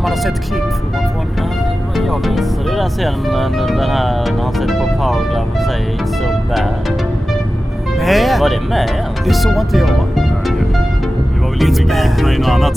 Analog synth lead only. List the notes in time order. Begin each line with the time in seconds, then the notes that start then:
0.07 F5
0.51 D5
0.93 F5
1.51 F5
2.66 D#5
3.24 D5
3.53 D#5
3.82 D#5
4.68 E5
5.12 D5
5.54 E5
6.12 E5
7.28 D5
7.86 C5
8.14 D5
8.43 D5
9.30 F5
9.74 D5
10.16 F5
10.74 F5
11.89 D#5
12.47 C5